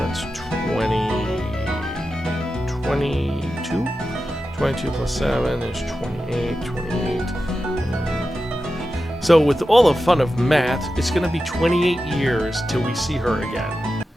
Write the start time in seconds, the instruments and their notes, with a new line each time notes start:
Already playing: upright bass E2, steel-string acoustic guitar E2
0.08 steel-string acoustic guitar B3 E4, fiddle D#5, mandolin F#5
0.22 upright bass D#2, steel-string acoustic guitar B2, fiddle E5, mandolin G#5
0.38 fiddle F#5, mandolin A5
0.51 upright bass C#2, steel-string acoustic guitar E3 G#3 B3 E4, mandolin B3 E4 B4 G#5 B5, five-string banjo B3 E4, fiddle G#5
0.67 steel-string acoustic guitar B3 E4, fiddle E5, mandolin G#5
0.80 upright bass B1, steel-string acoustic guitar B2, fiddle F#5, mandolin A5
1.09 upright bass B1, steel-string acoustic guitar F#3 B3 D#4 F#4, mandolin B3 F#4 D#5 B5, five-string banjo B3 D#4 F#4
1.24 steel-string acoustic guitar D#4 F#4, fiddle C#5, mandolin E5
1.38 upright bass C#2, steel-string acoustic guitar G#2, fiddle B4, mandolin D#5
1.53 fiddle C#5, mandolin E5
1.66 upright bass D#2, steel-string acoustic guitar F#2, mandolin B3 F#4 D#5 F#5 B5, five-string banjo B3 D#4 F#4, fiddle D#5
1.82 fiddle D#5, mandolin G5
1.95 steel-string acoustic guitar E2, upright bass E2, fiddle E5, mandolin G#5
2.11 fiddle D#5, mandolin F#5
2.24 steel-string acoustic guitar E3 G#3 B3 E4, mandolin B3 E4 B4 D#5 G#5, five-string banjo B3 E4, fiddle B4
2.40 steel-string acoustic guitar B3 E4, fiddle B4, mandolin E5
2.54 upright bass B1, steel-string acoustic guitar B2
2.83 steel-string acoustic guitar E3 G#3 B3 E4, mandolin B3 E4 B4 G#5, five-string banjo B3 E4
2.99 steel-string acoustic guitar B3 E4
3.13 steel-string acoustic guitar E2, upright bass E2, five-string banjo B3
3.29 five-string banjo E4
3.41 steel-string acoustic guitar E3 G#3 B3 E4, five-string banjo B3
3.57 steel-string acoustic guitar B3 E4, five-string banjo E4, mandolin A5
3.70 upright bass B1, steel-string acoustic guitar B2, five-string banjo E4, mandolin G#5
3.86 five-string banjo E4, mandolin A5
3.99 steel-string acoustic guitar E3 G#3 B3 E4, five-string banjo E4, mandolin F#5
4.15 steel-string acoustic guitar B3 E4, five-string banjo E4, mandolin D#5
4.29 upright bass E2, steel-string acoustic guitar E2, five-string banjo E4, mandolin E5
4.44 five-string banjo B3, mandolin G#4
4.57 steel-string acoustic guitar E3 G#3 B3 E4, five-string banjo E4, mandolin B4
4.73 steel-string acoustic guitar B3 E4, five-string banjo E4, mandolin E5
4.87 upright bass B1, steel-string acoustic guitar B2, five-string banjo A3, mandolin D#5
4.93 five-string banjo B3
5.02 five-string banjo E4
5.15 steel-string acoustic guitar E3 G#3 B3 E4, five-string banjo B3
5.31 steel-string acoustic guitar B3 E4, five-string banjo E4, mandolin C#5
5.45 upright bass E2, steel-string acoustic guitar E2, five-string banjo E4, mandolin B4
5.61 five-string banjo B3, mandolin G#4
5.74 steel-string acoustic guitar E3 G#3 B3 E4, five-string banjo E4
5.90 steel-string acoustic guitar B3 E4, five-string banjo E4
6.03 upright bass B1, steel-string acoustic guitar B2, five-string banjo B3
6.19 five-string banjo E4
6.32 steel-string acoustic guitar E3 G#3 B3 E4, five-string banjo B3
6.48 steel-string acoustic guitar B3 E4, five-string banjo E4
6.61 upright bass B1, steel-string acoustic guitar B2, five-string banjo F#4
6.77 mandolin A5
6.90 steel-string acoustic guitar F#3 B3 D#4 F#4, five-string banjo D#4, mandolin G#5
7.05 steel-string acoustic guitar D#4 F#4, five-string banjo F#4, mandolin G5
7.19 upright bass F#1, steel-string acoustic guitar F#2, five-string banjo B3, mandolin F#5
7.35 five-string banjo F#4, mandolin B4
7.48 steel-string acoustic guitar F#3 B3 D#4 F#4, five-string banjo B3, mandolin D#5
7.63 steel-string acoustic guitar D#4 F#4, five-string banjo A4, mandolin F#5
7.77 steel-string acoustic guitar E2, upright bass E2, five-string banjo B3, mandolin G#5
7.93 five-string banjo E4, mandolin F#5
8.06 steel-string acoustic guitar E3 G#3 B3 E4, five-string banjo B3, mandolin E5
8.21 steel-string acoustic guitar B3 E4, five-string banjo E4, mandolin D#5
8.35 upright bass B1, steel-string acoustic guitar B2, five-string banjo E4, mandolin E5
8.51 five-string banjo E4, mandolin D#5
8.64 steel-string acoustic guitar E3 G#3 B3 E4, five-string banjo E4, mandolin C#5
8.79 steel-string acoustic guitar B3 E4, five-string banjo E4, mandolin A4
8.93 steel-string acoustic guitar E2, upright bass E2, five-string banjo B3, mandolin G#4
9.09 five-string banjo E4
9.22 upright bass E2, steel-string acoustic guitar E3 G#3 B3 E4, five-string banjo B3
9.37 steel-string acoustic guitar B3 E4, five-string banjo E4
9.51 upright bass D#2, steel-string acoustic guitar B2, five-string banjo E4
9.67 five-string banjo E4
9.79 upright bass C#2, steel-string acoustic guitar E3 G#3 B3 E4, five-string banjo E4
9.95 steel-string acoustic guitar B3 E4, five-string banjo E4
10.09 upright bass B1, steel-string acoustic guitar B2, five-string banjo B3
10.38 steel-string acoustic guitar F#3 B3 D#4 F#4, five-string banjo B3
10.53 steel-string acoustic guitar D#4 F#4, five-string banjo A4
10.67 upright bass C#2, steel-string acoustic guitar F#2, five-string banjo D#4, mandolin B5
10.83 five-string banjo A4
10.95 upright bass D#2, steel-string acoustic guitar F#3 B3 D#4 F#4, five-string banjo F#4
11.11 five-string banjo D#4, steel-string acoustic guitar D#4 F#4, mandolin A5
11.24 steel-string acoustic guitar E2, upright bass E2, five-string banjo B3, mandolin G#5
11.40 five-string banjo E4, mandolin A5
11.53 upright bass D#2, steel-string acoustic guitar E3 G#3 B3 E4, five-string banjo E4, mandolin B5
11.68 steel-string acoustic guitar B3 E4, five-string banjo E4, mandolin C6
11.82 upright bass C#2, steel-string acoustic guitar B2, five-string banjo B3, mandolin B5
11.97 five-string banjo E4, mandolin A5
12.11 upright bass B1, steel-string acoustic guitar E3 G#3 B3 E4, five-string banjo B3, mandolin G#5
12.26 steel-string acoustic guitar B3 E4, five-string banjo E4, mandolin F#5
12.39 upright bass A1, steel-string acoustic guitar A2, five-string banjo E4, mandolin E5
12.55 five-string banjo A3, mandolin F#5
12.68 steel-string acoustic guitar E3 A3 C#4 E4, five-string banjo C#4, mandolin D#5
12.84 steel-string acoustic guitar C#4 E4, five-string banjo E4, mandolin C#5
12.98 upright bass E1, steel-string acoustic guitar E2, five-string banjo A4
13.14 five-string banjo E4
13.26 steel-string acoustic guitar E3 A3 C#4 E4, five-string banjo A3
13.42 steel-string acoustic guitar C#4 E4, five-string banjo E4, mandolin C6
13.55 upright bass A1, steel-string acoustic guitar A2, five-string banjo A3, mandolin C#6
13.71 five-string banjo C#4, mandolin A5
13.84 steel-string acoustic guitar E3 A3 C#4 E4, five-string banjo A4, mandolin B5